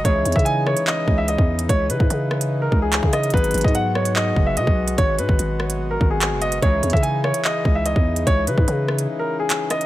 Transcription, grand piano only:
\new Staff \with { instrumentName = "Grand piano" } { \time 4/4 \key cis \dorian \tempo 4 = 146 cis''8. e''16 gis''8 cis''8 dis''8. e''16 dis''4 | cis''8 b'4.~ b'16 ais'8 gis'8. dis''8 | b'8. dis''16 fis''8 cis''8 dis''8. e''16 dis''4 | cis''8 b'4.~ b'16 ais'8 gis'8. dis''8 |
cis''8. e''16 gis''8 cis''8 dis''8. e''16 dis''4 | cis''8 b'4.~ b'16 ais'8 gis'8. dis''8 | }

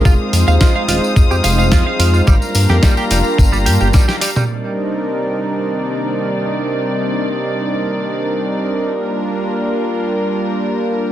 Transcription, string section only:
\new Staff \with { instrumentName = "String section" } { \time 4/4 \key c \minor \tempo 4 = 108 << { <aes' ees'''>1 | <g' bes''>1 | <c bes d''>1~ | <c bes d''>1 |
<g bes'>1 | } \\ { f''1~ | f''1 | ees1~ | ees1 |
f'1 | } >> }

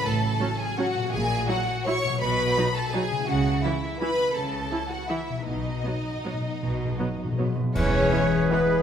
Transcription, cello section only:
\new Staff \with { instrumentName = "Cello section" } { \clef bass \time 3/4 \key e \major \tempo 4 = 163 a,4 r2 | ais,4 r2 | b,4 r2 | cis4 r2 |
cis4 r2 | b,4 r2 | b,4 r2 | e,4 r2 | }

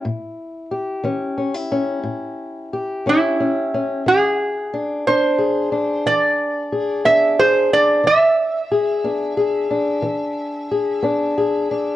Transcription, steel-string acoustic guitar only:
\new Staff \with { instrumentName = "Steel-string acoustic guitar" } { \time 12/8 \key e \dorian \tempo 4. = 60 << { r4 g'8 cis'8 cis'16 e'16 cis'4. g'8 cis'8 cis'8 cis'8 | r4 d'8 d'8 gis'8 d'4. gis'8 d'8 gis'8 d'8 | r4 gis'8 d'8 gis'8 d'4. gis'8 d'8 gis'8 d'8 | } \\ { a,4 r8 e4 r8 a,4 r8 e4 r8 | e4 r8 b4 r8 e4 r8 b4 r8 | e4 r8 b4 r8 e4 r8 b4 r8 | } >> }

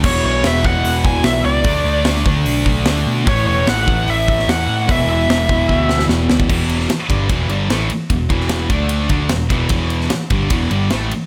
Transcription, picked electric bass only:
\new Staff \with { instrumentName = "Picked electric bass" } { \clef bass \time 4/4 \key d \lydian \tempo 4 = 149 e,,8 b,,8 e,,8 e,,8 e,,4 b,,8 cis,8 | d,8 d,8 d,8 d,8 b,,4 d,8 b,8 | a,,8 e,,8 a,,8 a,,8 a,,4 e,8 a,8 | e,,8 e,,8 e,,8 e,,8 d,4 e,,8 d,8 |
e,,4 r8 g,,8 e,,8 g,,8 a,,8 r8 | e,,8 e,,4 d,4 d,8 e,,8 e,,8 | e,,4 r8 g,,8 e,,8 g,,8 a,,8 r8 | }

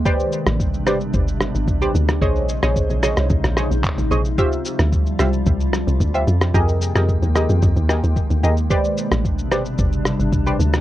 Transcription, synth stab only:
\new Staff \with { instrumentName = "Synth stab" } { \time 4/4 \key a \phrygian \tempo 4 = 111 <g' b' c'' d''>4 r8 <g' b' c'' d''>16 r4. <g' b' c'' d''>16 r8 | <aes' c'' des'' ees''>8. <aes' c'' des'' ees''>8. <aes' c'' des'' ees''>8 r8 <aes' c'' des'' ees''>16 r8. <aes' c'' des'' ees''>16 r16 | <f' g' c'' e''>4 r8 <f' g' c'' e''>16 r4. <f' g' c'' e''>16 r8 | <g' aes' bes' ees''>8. <g' aes' bes' ees''>8. <g' aes' bes' ees''>8 r8 <g' aes' bes' ees''>16 r8. <g' aes' bes' ees''>16 r16 |
<g' b' c'' d''>4 r8 <g' b' c'' d''>16 r4. <g' b' c'' d''>16 r8 | }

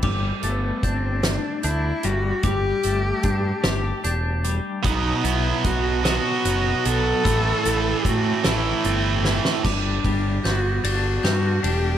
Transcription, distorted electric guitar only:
\new Staff \with { instrumentName = "Distorted electric guitar" } { \clef bass \time 6/8 \key g \major \tempo 4. = 50 r2. | r2. | <b, fis b>4. <b, fis b>4. | <a, e a>4. <a, e a>4. |
r2. | }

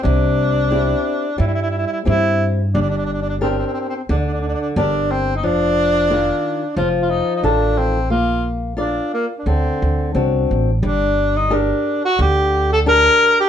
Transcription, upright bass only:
\new Staff \with { instrumentName = "Upright bass" } { \clef bass \time 4/4 \key d \phrygian \tempo 4 = 89 c,2 g,4 g,4 | g,,2 d,4 g,,4 | f,,2 f,,4 a,,4 | bes,,2 d,8 d,8 c,8 a,,8 |
\key g \minor g,,2 d,2 | }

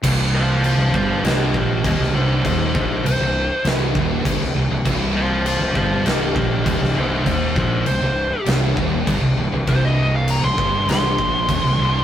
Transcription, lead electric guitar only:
\new Staff \with { instrumentName = "Lead electric guitar" } { \time 4/4 \key c \minor \tempo 4 = 100 r8 <c'' f''>8 <c'' f''>8 <c'' f''>8 <g' ees''>8 <g' ees''>8 <g' ees''>8 <ees' c''>8 | <ees' c''>8 <ees' c''>8 c''4 r2 | r8 <c'' f''>8 <c'' f''>8 <c'' f''>8 <g' ees''>8 <g' ees''>8 <g' ees''>8 <ees' c''>8 | <ees' c''>8 <ees' c''>8 c''4 r2 |
c''16 ees''8 f''16 bes''16 c'''8. c'''2 | }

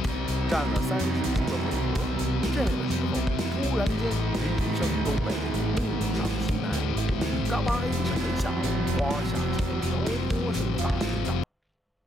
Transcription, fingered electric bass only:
\new Staff \with { instrumentName = "Fingered electric bass" } { \clef bass \time 4/4 \key c \major \tempo 4 = 126 r8 c,8 c,8 c8 f,8 c,8 f,8 c,8 | c,8 c,8 c,8 c8 f,8 c,8 f,8 c,8 | a,,8 a,,8 r8 a,8 d,8 a,,8 d,8 a,,8 | a,,8 a,,8 a,,8 a,8 d,8 a,,8 d,8 a,,8 |
f,,8 f,,8 f,,8 f,8 a,,8 f,,8 a,,8 f,,8 | f,,8 f,,8 f,,8 f,8 a,,8 f,,8 a,,8 f,,8 | }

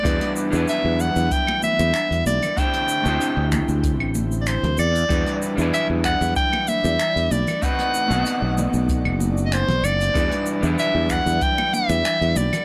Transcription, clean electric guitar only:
\new Staff \with { instrumentName = "Clean electric guitar" } { \time 4/4 \key e \minor \tempo 4 = 95 <g d' e' fis' b'>8. <fis g d' e' b'>2.~ <fis g d' e' b'>16 | <a d' e' g' c''>8. <a d' e' g' c''>2~ <a d' e' g' c''>8. r8 | <g d' e' fis' b'>8. <fis g d' e' b'>2.~ <fis g d' e' b'>16 | <a c' dis' fis' b'>8. <a b c' dis' fis'>2.~ <a b c' dis' fis'>16 |
<g d' e' fis' b'>8. <fis g d' e' b'>2.~ <fis g d' e' b'>16 | }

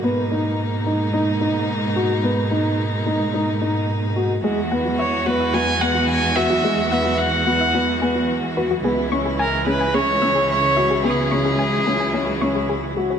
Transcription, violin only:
\new Staff \with { instrumentName = "Violin" } { \time 4/4 \key gis \minor \tempo 4 = 109 r1 | r1 | r4 cis''8 b'8 gis''8 fis''8 gis''8 e''8~ | e''8 e''8 fis''2 r4 |
r4 ais'8 b'8 cis''4 cis''4 | gis'2. r4 | }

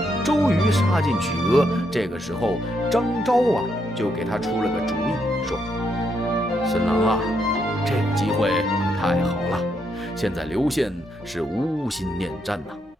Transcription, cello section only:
\new Staff \with { instrumentName = "Cello section" } { \clef bass \time 3/4 \key bes \major \tempo 4 = 167 g,2. | f,2~ f,8 r8 | bes,2. | bes,2. |
a,2 c4 | bes,2. | a,2. | aes,2. |
g,4 f,4 f,4 | bes,2~ bes,8 r8 | r4 f'2 | g'2 ees'4 | }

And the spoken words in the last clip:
周瑜杀进曲阿，这个时候张昭啊就给他出了个主意，说：“孙郎啊，这个机会可太好了，现在刘宪是无心恋战呐。”